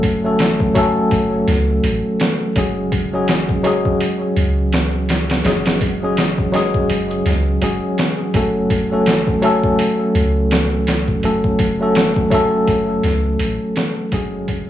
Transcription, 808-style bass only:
0, 0, Header, 1, 2, 480
1, 0, Start_track
1, 0, Key_signature, 3, "minor"
1, 0, Tempo, 722892
1, 1699, Time_signature, 4, 2, 24, 8
1, 9759, End_track
2, 0, Start_track
2, 0, Title_t, "808-style bass"
2, 0, Program_c, 0, 38
2, 0, Note_on_c, 0, 30, 88
2, 721, Note_off_c, 0, 30, 0
2, 740, Note_on_c, 0, 30, 94
2, 955, Note_off_c, 0, 30, 0
2, 980, Note_on_c, 0, 37, 87
2, 1195, Note_off_c, 0, 37, 0
2, 1220, Note_on_c, 0, 33, 103
2, 1342, Note_off_c, 0, 33, 0
2, 1699, Note_on_c, 0, 30, 96
2, 2640, Note_off_c, 0, 30, 0
2, 2899, Note_on_c, 0, 37, 91
2, 3600, Note_off_c, 0, 37, 0
2, 3619, Note_on_c, 0, 30, 95
2, 4560, Note_off_c, 0, 30, 0
2, 4578, Note_on_c, 0, 30, 94
2, 4794, Note_off_c, 0, 30, 0
2, 4819, Note_on_c, 0, 37, 92
2, 5035, Note_off_c, 0, 37, 0
2, 5059, Note_on_c, 0, 30, 102
2, 5182, Note_off_c, 0, 30, 0
2, 5539, Note_on_c, 0, 30, 97
2, 6480, Note_off_c, 0, 30, 0
2, 6740, Note_on_c, 0, 37, 89
2, 7440, Note_off_c, 0, 37, 0
2, 7460, Note_on_c, 0, 30, 99
2, 8400, Note_off_c, 0, 30, 0
2, 8418, Note_on_c, 0, 30, 94
2, 8634, Note_off_c, 0, 30, 0
2, 8657, Note_on_c, 0, 37, 90
2, 8874, Note_off_c, 0, 37, 0
2, 8898, Note_on_c, 0, 33, 100
2, 9021, Note_off_c, 0, 33, 0
2, 9377, Note_on_c, 0, 30, 95
2, 9759, Note_off_c, 0, 30, 0
2, 9759, End_track
0, 0, End_of_file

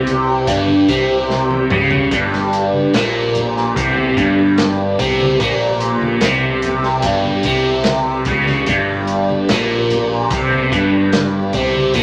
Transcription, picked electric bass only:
0, 0, Header, 1, 2, 480
1, 0, Start_track
1, 0, Tempo, 818554
1, 1245, Time_signature, 4, 2, 24, 8
1, 7054, End_track
2, 0, Start_track
2, 0, Title_t, "Picked electric bass"
2, 0, Program_c, 0, 34
2, 0, Note_on_c, 0, 36, 88
2, 264, Note_off_c, 0, 36, 0
2, 277, Note_on_c, 0, 31, 89
2, 504, Note_off_c, 0, 31, 0
2, 517, Note_on_c, 0, 36, 84
2, 978, Note_off_c, 0, 36, 0
2, 1006, Note_on_c, 0, 37, 85
2, 1229, Note_off_c, 0, 37, 0
2, 1240, Note_on_c, 0, 31, 85
2, 1700, Note_off_c, 0, 31, 0
2, 1725, Note_on_c, 0, 34, 86
2, 2182, Note_off_c, 0, 34, 0
2, 2205, Note_on_c, 0, 36, 88
2, 2429, Note_off_c, 0, 36, 0
2, 2444, Note_on_c, 0, 31, 85
2, 2902, Note_off_c, 0, 31, 0
2, 2927, Note_on_c, 0, 36, 93
2, 3151, Note_off_c, 0, 36, 0
2, 3167, Note_on_c, 0, 34, 88
2, 3624, Note_off_c, 0, 34, 0
2, 3646, Note_on_c, 0, 36, 96
2, 4103, Note_off_c, 0, 36, 0
2, 4124, Note_on_c, 0, 31, 89
2, 4349, Note_off_c, 0, 31, 0
2, 4363, Note_on_c, 0, 36, 88
2, 4822, Note_off_c, 0, 36, 0
2, 4841, Note_on_c, 0, 37, 93
2, 5068, Note_off_c, 0, 37, 0
2, 5080, Note_on_c, 0, 31, 99
2, 5540, Note_off_c, 0, 31, 0
2, 5570, Note_on_c, 0, 34, 91
2, 6025, Note_off_c, 0, 34, 0
2, 6043, Note_on_c, 0, 36, 88
2, 6268, Note_off_c, 0, 36, 0
2, 6282, Note_on_c, 0, 31, 90
2, 6741, Note_off_c, 0, 31, 0
2, 6763, Note_on_c, 0, 36, 97
2, 6988, Note_off_c, 0, 36, 0
2, 7005, Note_on_c, 0, 34, 91
2, 7054, Note_off_c, 0, 34, 0
2, 7054, End_track
0, 0, End_of_file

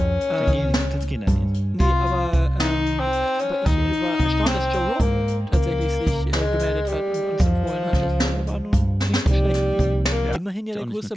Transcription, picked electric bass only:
0, 0, Header, 1, 2, 480
1, 0, Start_track
1, 0, Tempo, 531915
1, 1633, Time_signature, 7, 3, 24, 8
1, 9349, End_track
2, 0, Start_track
2, 0, Title_t, "Picked electric bass"
2, 0, Program_c, 0, 34
2, 0, Note_on_c, 0, 41, 74
2, 149, Note_off_c, 0, 41, 0
2, 429, Note_on_c, 0, 37, 75
2, 1030, Note_off_c, 0, 37, 0
2, 1150, Note_on_c, 0, 43, 86
2, 1551, Note_off_c, 0, 43, 0
2, 1625, Note_on_c, 0, 36, 79
2, 2028, Note_off_c, 0, 36, 0
2, 2107, Note_on_c, 0, 36, 66
2, 2909, Note_off_c, 0, 36, 0
2, 3302, Note_on_c, 0, 39, 72
2, 3506, Note_off_c, 0, 39, 0
2, 3783, Note_on_c, 0, 36, 71
2, 4386, Note_off_c, 0, 36, 0
2, 4509, Note_on_c, 0, 44, 78
2, 4911, Note_off_c, 0, 44, 0
2, 4993, Note_on_c, 0, 37, 66
2, 5393, Note_off_c, 0, 37, 0
2, 5474, Note_on_c, 0, 37, 74
2, 6273, Note_off_c, 0, 37, 0
2, 6675, Note_on_c, 0, 41, 73
2, 6874, Note_off_c, 0, 41, 0
2, 7158, Note_on_c, 0, 37, 76
2, 7756, Note_off_c, 0, 37, 0
2, 7877, Note_on_c, 0, 43, 90
2, 8276, Note_off_c, 0, 43, 0
2, 8354, Note_on_c, 0, 36, 79
2, 8754, Note_off_c, 0, 36, 0
2, 8832, Note_on_c, 0, 36, 71
2, 9349, Note_off_c, 0, 36, 0
2, 9349, End_track
0, 0, End_of_file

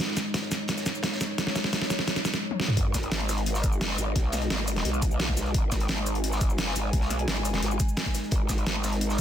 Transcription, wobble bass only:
0, 0, Header, 1, 2, 480
1, 0, Start_track
1, 0, Time_signature, 4, 2, 24, 8
1, 0, Key_signature, 5, "minor"
1, 0, Tempo, 346821
1, 12741, End_track
2, 0, Start_track
2, 0, Title_t, "Wobble bass"
2, 0, Program_c, 0, 39
2, 3833, Note_on_c, 0, 32, 99
2, 4294, Note_off_c, 0, 32, 0
2, 4313, Note_on_c, 0, 32, 97
2, 5143, Note_off_c, 0, 32, 0
2, 5143, Note_on_c, 0, 31, 97
2, 5494, Note_off_c, 0, 31, 0
2, 5513, Note_on_c, 0, 32, 96
2, 5734, Note_off_c, 0, 32, 0
2, 5753, Note_on_c, 0, 35, 101
2, 6214, Note_off_c, 0, 35, 0
2, 6233, Note_on_c, 0, 32, 94
2, 6694, Note_off_c, 0, 32, 0
2, 6713, Note_on_c, 0, 35, 95
2, 7174, Note_off_c, 0, 35, 0
2, 7193, Note_on_c, 0, 35, 97
2, 7654, Note_off_c, 0, 35, 0
2, 7673, Note_on_c, 0, 32, 102
2, 8134, Note_off_c, 0, 32, 0
2, 8153, Note_on_c, 0, 32, 98
2, 8983, Note_off_c, 0, 32, 0
2, 8983, Note_on_c, 0, 31, 98
2, 9334, Note_off_c, 0, 31, 0
2, 9353, Note_on_c, 0, 32, 99
2, 9574, Note_off_c, 0, 32, 0
2, 9593, Note_on_c, 0, 35, 99
2, 10054, Note_off_c, 0, 35, 0
2, 10073, Note_on_c, 0, 32, 94
2, 10534, Note_off_c, 0, 32, 0
2, 10553, Note_on_c, 0, 32, 100
2, 10774, Note_off_c, 0, 32, 0
2, 11513, Note_on_c, 0, 32, 97
2, 11974, Note_off_c, 0, 32, 0
2, 11993, Note_on_c, 0, 32, 98
2, 12741, Note_off_c, 0, 32, 0
2, 12741, End_track
0, 0, End_of_file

